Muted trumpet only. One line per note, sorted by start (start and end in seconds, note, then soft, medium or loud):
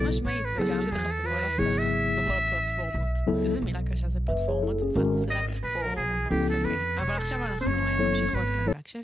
0.26 0.46 C#5 medium
0.45 0.60 B4 medium
0.58 0.93 A4 medium
0.92 1.13 G#4 medium
1.11 1.28 A4 medium
1.26 1.60 B4 loud
1.59 1.80 C#5 loud
1.78 3.47 E5 loud
5.30 5.45 D#5 loud
5.63 5.83 B4 loud
5.82 5.96 A#4 loud
5.96 6.28 G#4 medium
6.30 6.49 G4 medium
6.49 6.66 A4 medium
6.65 7.01 B4 medium
6.99 7.20 C#5 medium
7.18 7.60 A4 medium
7.61 7.68 C5 medium
7.67 8.36 C#5 loud
8.35 8.70 B4 medium
8.68 8.73 A4 medium